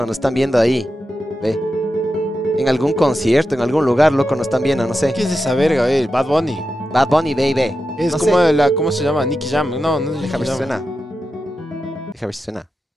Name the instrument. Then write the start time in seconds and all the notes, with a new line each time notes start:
nylon-string guitar
Already playing: C#3 G#3
0.00 E4
0.12 C#4
0.23 F#4
0.34 F#4
0.45 F#4
0.55 G#3
0.66 G#4
0.77 G#4
0.88 G#4
1.00 G#3
1.09 G#4
1.20 G#4
1.30 G#4
1.40 E3
1.52 A4
1.61 A4
1.73 A4
1.83 G#3
1.94 A4
2.04 A4
2.14 A4
2.24 G#3
2.34 A4
2.44 A4
2.54 A4
2.64 C#4
2.75 A4
2.85 A4
2.96 A4
3.07 G#3
3.16 G#4
3.26 G#4
3.37 G#4
3.47 G#3
3.58 G#4
3.69 G#4
3.80 G#4
3.90 A2
4.01 C#5
4.09 C#5
4.20 C#5
4.31 A3
4.41 C#5
4.51 C#5
4.62 C#5
4.73 F#3
4.84 C#5
4.94 C#5
5.04 C#5
5.15 F#3
5.25 E5
5.35 E5
5.44 E5
5.56 F#3
5.66 F#5
5.76 F#5
5.87 F#5
5.98 A3
6.09 F#5
6.18 F#5
6.29 F#5
6.39 A2
6.48 A5
6.58 A5
6.68 A5
6.80 A3
6.90 A5
6.99 A5
7.09 A5
7.19 B3
7.28 A5
7.38 A5
7.48 A5
7.59 B3
7.69 A5
7.79 A5
7.89 A5
7.99 B3
8.10 A4
8.22 A4
8.34 A4
8.44 A3
8.55 A4
8.66 A4
8.77 A4
8.87 G#2
8.97 B4
9.08 B4
9.20 B4
9.31 B3
9.42 B4
9.54 B4
9.64 B4
9.75 A2
9.86 B4
9.99 B4
10.09 B4
10.19 F#3
10.30 C#5
10.40 C#5
10.53 C#5
10.64 B2
10.75 F#4
10.87 F#4
10.99 F#4
11.10 A3
11.22 F#4
11.33 F#4
11.46 F#4
11.58 E3
11.71 E4
11.83 E4
11.95 E4
12.07 G#3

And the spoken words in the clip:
Nos están viendo ahí. Ve. En algún concierto, en algún lugar, loco, nos están viendo, no sé. ¿Qué es esa verga, eh? Bad Bunny. Bad Bunny, baby. Es No como la, ¿cómo se llama? Nicky Jam. No, no es Deja ver si suena. Deja ver si suena.